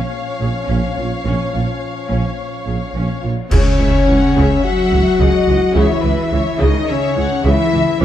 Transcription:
Already playing: F3 C#4 C#5 F5
0.40 A#1 A#2 G#4
0.68 A#1 A#2 C#4
0.97 A#1 A#2 F4
1.24 A#1 A#2 C#4
1.53 A#1 A#2 F4
2.09 A#1 A#2 C#4
2.66 A#1 A#2 G#4
2.95 A#1 A#2 C#4
3.22 A#1 A#2 F4
3.50 C#2 C#3 C#4 C#5, concert bass drum, crash
3.78 C#2 E3 G#3 E5
4.06 C#2 C#3 E3 F#5
4.36 C#2 C#3 E5
4.63 F#3 F#4 F#5
4.91 C#2 C#3 E3
5.19 C#2 C#3 D#5
5.46 C#2 E3 G#3
5.75 C#2 C#3 E3 E4 C#5 E5
6.03 C#2 E3 G#3 B4
6.31 C#2 C#3 E3 C#5
6.59 C#2 C#3 D#3 D#4 D#5
6.88 C#3 C#4 C#5 E5
7.15 C#2 C#3 E3 F#5
7.44 C#2 C#3 E3 E4 E5
7.73 C#2 E3 G#3
8.00 C#2 E3 C#5 E5

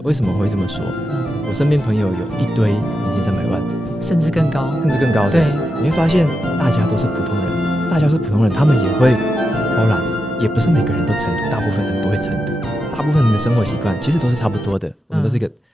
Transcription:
Already playing: C2
0.05 C3 F3 G3 A3
0.22 A1 C3 F3 C4 C5 C6, concert bass drum, snare, crash
0.39 D3 F3 C4 F4 C5 D5 D6
0.56 C3 F3 C4 F4 C5 C6, snare
0.74 A1 F3 F5 F6, concert bass drum, snare
0.91 F3 C4 F4 C5
1.08 E3 F3 C4 F4 C5 E5 E6
1.25 A1 D3 D5 D6, concert bass drum, snare
1.43 C3 F3 C4 F4 C5 C6
1.59 C3 F3 C4 F4 C5 C6, snare
1.77 A1 A2 A4 A5, concert bass drum, snare
1.94 A#2 F3 C4 F4 A#4 C5 A#5
2.12 A2 F3 C4 F4 A4 C5 A5, snare
2.29 A#1 D3 G3 A#3 D5 D6, concert bass drum, snare
2.46 A#2 A#3 D4 G4 A#4 A#5
2.63 C3 A#3 D4 G4 A#4 C5 C6, snare
2.81 A#1 D3 D5 D6, concert bass drum, snare
2.98 A#3 D4 G4 A#4
3.15 A#3 D4 G4 A#4
3.33 A#1, concert bass drum, snare
3.50 A#3 D4 G4 A#4
3.67 A#3 D4 G4 A#4, snare
3.85 A#1, concert bass drum, snare
4.02 A#3 D4 G4 A#4
4.19 A#3 D4 G4 A#4, snare
4.36 C2 E3 G3 A#3 E5 E6, concert bass drum, snare, crash
4.53 F3 A#3 C4 G4 A#4 F5 F6
4.70 E3 A#3 C4 G4 A#4 E5 E6, snare
4.87 G1 A3 A5 A6, concert bass drum, snare
5.04 A#3 C4 G4 A#4
5.21 G3 A#3 C4 G4 A#4 G5 G6
5.40 C2 F3 F5 F6, concert bass drum, snare
5.55 E3 A#3 C4 G4 A#4 E5 E6
5.73 E3 A#3 C4 G4 A#4 E5 E6, snare
5.91 G1 C3 C5 C6, concert bass drum, snare
6.08 D3 A#3 C4 G4 A#4 D5 D6
6.25 C3 A#3 C4 G4 A#4 C5 C6, snare
6.42 F2 F3 A3 F5 F6, concert bass drum, snare
6.60 D3 A3 C4 F4 A4 D5 D6
6.78 E3 A3 C4 F4 A4 E5 E6, snare
6.95 C2 F3 F5 F6, concert bass drum, snare
7.13 A3 C4 F4 A4
7.29 A3 C4 F4 A4
7.46 F2, concert bass drum, snare
7.64 A3 C4 F4 A4
7.80 A3 C4 F4 A4
7.98 C2, concert bass drum, snare
8.15 A3 C4 F4 A4
8.32 A3 C4 F4 A4
8.50 C2 D#3 A3 D#5 D#6, concert bass drum, snare, crash
8.67 F3 A3 D#4 F4 A4 F5 F6
8.84 D#3 A3 D#4 F4 A4 D#5 D#6, snare
9.00 C2 A3 A5 A6, concert bass drum, snare
9.19 A3 D#4 F4 A4
9.35 G3 A3 D#4 F4 A4 G5 G6
9.53 C2 F3 F5 F6, concert bass drum, snare
9.70 A3 D#4 F4 A4
9.88 A3 D#4 F4 A4, snare
10.05 C2, concert bass drum, snare
10.22 A3 D#4 F4 A4
10.39 A3 D#4 F4 A4, snare
10.56 D2 F3 A#3 F5 F6, concert bass drum, snare
10.73 G3 A#3 D4 F4 A#4 G5 G6
10.91 F3 A#3 D4 F4 A#4 F5 F6, snare
11.08 D2 A#3 A#5 A#6, concert bass drum, snare
11.26 A#3 D4 F4 A#4
11.42 A3 A#3 D4 F4 A#4 A5 A6
11.59 G2 G3 B3 G5 G6, concert bass drum, snare
11.77 B3 D4 F4 B4
11.95 B3 D4 F4 B4, snare
12.12 D2, concert bass drum, snare
12.29 B3 D4 F4 B4
12.45 B3 D4 F4 B4, snare
12.62 C2 A#2 D#3 A#3 A#4 A#5, concert bass drum, snare, crash
12.80 C3 A#3 D#4 G4 A#4 C5 C6
12.97 A#2 A#3 D#4 G4 A#4 A#5, snare
13.14 G1 D#3 D#5 D#6, concert bass drum, snare
13.32 A#3 D#4 G4 A#4
13.48 D3 A#3 D#4 G4 A#4 D5 D6
13.65 C2 C3 E3 C5 C6, concert bass drum, snare
13.82 A#2 A#3 E4 G4 A#4 A#5
14.00 A2 A#3 E4 G4 A4 A#4 A5, snare
14.17 G1 A#2 A#4 A#5, concert bass drum, snare
14.34 A2 A#3 E4 G4 A4 A#4 A5
14.52 G2 A#3 E4 G4 A#4 G5, snare
14.69 F2 D3 A#3 F4 F5, concert bass drum, snare

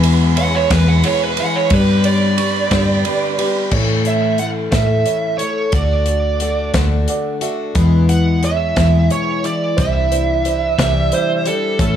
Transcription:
Already playing: E2 B2 E3 G#3 B3 G#4 B4 E5 B5
0.03 E4 G#4 B4, ride
0.37 E3 G#3 B3 E4 G#4 C#5 F#5, ride
0.55 C#5
0.70 E2 B2 E3 G#3 B3 G#4 B4, kick, snare, ride
0.88 F#5
1.03 E4 G#4 B4 C#5, ride
1.24 B4
1.37 G#3 B3 E4 G#4 B4 F#5, ride
1.42 E3
1.56 C#5
1.70 G2 D3 G3 B3 D4 G4 B4 D5 B5, kick, ride
2.04 D4 G4 C#5 D5, ride
2.37 G3 B3 D4 G4 C#6, ride
2.42 G4
2.71 G2 D3 G3 B3 D4 G4, kick, snare, ride
3.05 D4 G4 B4, ride
3.38 G3 B3 D4 G4 B4, ride
3.71 A2 E3 A3 C#4 E4 A4 C#5, kick, crash
4.05 E4 A4 C#5 E5, closed hi-hat
4.38 E3 A3 C#4 E4 A4 E5 F#5, closed hi-hat
4.72 A2 E3 A3 C#4 A4 E5, kick, snare, closed hi-hat
5.06 E4 A4 C#5, closed hi-hat
5.38 C#4 E4 A4 C#5, closed hi-hat
5.43 A3
5.72 D2 D3 A3 D4 F#4 A4 D5, kick, closed hi-hat
6.06 F#4 A4 D5, closed hi-hat
6.40 D3 A3 D4 F#4 A4 D5, closed hi-hat
6.44 F#4
6.74 D2 D3 A3 D4 F#4, kick, snare, closed hi-hat
7.08 F#4 A4 D5 F#5, closed hi-hat
7.41 A3 D4 F#4 A4 E5 A5, closed hi-hat
7.75 E2 B2 E3 G#3 B3 E4 G#4 B4, kick, closed hi-hat
8.09 E4 G#4 B4 F#5, closed hi-hat
8.43 E3 G#3 B3 E4 G#4 C#5 E5, closed hi-hat
8.76 E2 B2 E3 G#3 B3 E4, kick, snare, closed hi-hat
9.10 E4 G#4 C#5, closed hi-hat
9.43 G#3 B3 E4 G#4 D5, closed hi-hat
9.48 E3
9.77 C2 C3 E3 G3 D4 E4 C5 E5, kick, closed hi-hat
9.81 E4
10.11 D4 E4 C5, closed hi-hat
10.45 E3 G3 D4 E4 C5, closed hi-hat
10.79 C2 C3 E3 G3 D4 E4 E5, kick, snare, closed hi-hat
11.12 D4 E4 C5, closed hi-hat
11.45 D4 E4 G4 A4, closed hi-hat
11.50 G3
11.79 A1 A2 E3 A3 C#4 E4 A4, kick, closed hi-hat

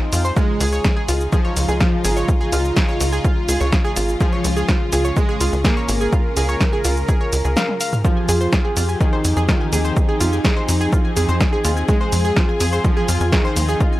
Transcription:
Already playing: F3 C4 D#4 G#4 G5
0.13 F2 F4 F5, open hi-hat, shaker
0.25 C5 C6, shaker
0.36 C#3 G#3 D#4 F4 G#4 F5, kick, shaker
0.60 C#2 G#4 G#5, open hi-hat, shaker
0.73 C#5 C#6, shaker
0.84 kick, snare, shaker
0.97 G#4 G#5
1.08 C#2 F4 F5, open hi-hat, shaker
1.21 shaker
1.33 F3 F4 G#4 G#5, kick, shaker
1.45 C#5 C#6
1.56 C#2, open hi-hat, shaker
1.68 C#2 G#4 G#5, shaker
1.80 F3 F4 F5, kick, snare, shaker
2.04 G#1 G#4 G#5, open hi-hat, shaker
2.17 C#5 C#6, shaker
2.29 kick, shaker
2.41 G#4 G#5
2.52 C#2 F4 F5, open hi-hat, shaker
2.65 shaker
2.76 G#4 G#5, kick, snare, shaker
2.89 C#5 C#6
3.00 C#2, open hi-hat, shaker
3.13 G#4 G#5, shaker
3.24 F4 F5, kick, shaker
3.48 C#2 G#4 G#5, open hi-hat, shaker
3.61 C#2 C#5 C#6, shaker
3.72 kick, snare, shaker
3.85 G#4 G#5
3.96 G#1 F4 F5, open hi-hat, shaker
4.09 shaker
4.20 F3 C#4 F4 G#4 G#5, kick, shaker
4.33 C#5 C#6
4.44 C#2, open hi-hat, shaker
4.57 G#4 G#5, shaker
4.69 F4 F5, kick, snare, shaker
4.92 C#2 G#4 G#5, open hi-hat, shaker
5.05 C#5 C#6, shaker
5.16 G#3 G#4, kick, shaker
5.29 G#4 G#5
5.41 C#2 F4 F5, open hi-hat, shaker
5.53 C#2, shaker
5.64 A#3 G#4 A#4 G#5, kick, snare, shaker
5.77 C#5 C#6
5.89 G#1, open hi-hat, shaker
6.01 G#4 G#5, shaker
6.13 F4 F5, kick, shaker
6.37 C#2 G#4 G#5, open hi-hat, shaker
6.49 C#5 C#6, shaker
6.61 kick, snare, shaker
6.73 G#4 G#5
6.85 C#2 F4 F5, open hi-hat, shaker
6.97 shaker
7.09 G#4 G#5, kick, shaker
7.21 C#5 C#6
7.33 C#2, open hi-hat, shaker
7.45 C#2 G#4 G#5, shaker
7.57 F5 F6, snare, high tom, shaker
7.69 high tom
7.81 F5 F6, open hi-hat, shaker
7.93 F6, mid tom, shaker
8.04 F3 C4 F4 G4 G#4 F5, kick, shaker
8.17 G#5 G#6
8.29 F2 G#4 G#5, open hi-hat, shaker
8.41 C5 C6, shaker
8.53 kick, snare, shaker
8.65 G#4 G#5
8.77 F2 F4 F5, open hi-hat, shaker
8.89 G#5 G#6, shaker
9.00 D#3 D#4 G#4 G#5, kick, shaker
9.13 C5 C6
9.25 F2, open hi-hat, shaker
9.37 F2 G#4 G#5, shaker
9.49 D#3 F4 F5, kick, snare, shaker
9.61 G#5 G#6
9.72 D#2 G#4 G#5, open hi-hat, shaker
9.85 C5 C6, shaker
9.97 kick, shaker
10.09 G#4 G#5
10.20 F2 F4 F5, open hi-hat, shaker
10.33 G#5 G#6, shaker
10.44 G#4 G#5, kick, snare, shaker
10.57 C5 C6
10.69 F2, open hi-hat, shaker
10.81 G#4 G#5, shaker
10.93 F4 F5, kick, shaker
11.05 G#5 G#6
11.17 F2 G#4 G#5, open hi-hat, shaker
11.29 F2 C5 C6, shaker
11.41 kick, snare, shaker
11.53 G#4 G#5
11.65 D#2 F4 F5, open hi-hat, shaker
11.77 G#5 G#6, shaker
11.88 G#3 F4 G#4 G#5, kick, shaker
12.01 C5 C6
12.12 F2, open hi-hat, shaker
12.25 G#4 G#5, shaker
12.36 F4 F5, kick, snare, shaker
12.49 G#5 G#6
12.60 F2 G#4 G#5, open hi-hat, shaker
12.73 C5 C6, shaker
12.84 F3 F4, kick, shaker
12.97 G#4 G#5
13.08 F2 F4 F5, open hi-hat, shaker
13.21 F2 G#5 G#6, shaker
13.32 D#3 D#4 G#4 G#5, kick, snare, shaker
13.45 C5 C6
13.56 D#2, open hi-hat, shaker
13.69 G#4 G#5, shaker
13.80 F4 F5, kick, shaker
13.93 G#5 G#6

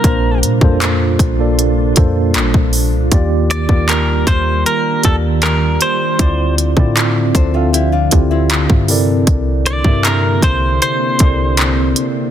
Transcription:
Already playing: C3 G3 A#3 D4 A#4
0.03 A#1 A#2 A#3 D4 F4 A#4 C5, kick, closed hi-hat
0.43 A#2, closed hi-hat
0.61 F2 A#2 A#3 D4 A4 C5, kick
0.82 clap, closed hi-hat
1.19 A#1, kick, closed hi-hat
1.38 A#2 A#3 D4 A4 D5
1.59 closed hi-hat
1.96 F2 A#2 A#3 D4 A4 C5, kick, closed hi-hat
2.34 A1, clap, closed hi-hat
2.54 A#1, kick
2.73 open hi-hat
2.93 C2
3.11 D#2 D#3 G3 A#3 F4 G4 D5, kick, closed hi-hat
3.51 D5, closed hi-hat
3.69 D#2 D#3 A#3 F4 G4 A#4, kick
3.89 A#4, clap, closed hi-hat
4.27 D#2 C5, kick, closed hi-hat
4.66 A#4, closed hi-hat
5.03 D#2 D#3 A#3 F4 G4 A4 D5, kick, closed hi-hat
5.42 A#4, clap, closed hi-hat
5.81 C5, closed hi-hat
6.19 D2 D3 F3 C4 D4 E4 F4 D5, kick, closed hi-hat
6.58 closed hi-hat
6.77 A2 D3 C4 E4 F4 D5, kick
6.97 clap, closed hi-hat
7.35 D2 A4 C5, kick, closed hi-hat
7.54 D3 C4 F4 A4 E5 F5
7.73 E4 G4, closed hi-hat
7.92 D4 F4
8.11 D2 D3 C4 E4 F4 G4, kick, closed hi-hat
8.31 C4 E4
8.50 clap, closed hi-hat
8.70 G2, kick
8.88 C3 A#3 C4 E4 A4 A#4 D5, open hi-hat
9.27 C2, kick, closed hi-hat
9.66 D5, closed hi-hat
9.84 G2 C3 C4 E4 G4 A#4 E5, kick
10.05 A#4, clap, closed hi-hat
10.42 C2 C5, kick, closed hi-hat
10.82 C5, closed hi-hat
11.19 C2 C3 C4 E4 A4 A#4 D5, kick, closed hi-hat
11.57 clap, closed hi-hat
11.96 closed hi-hat

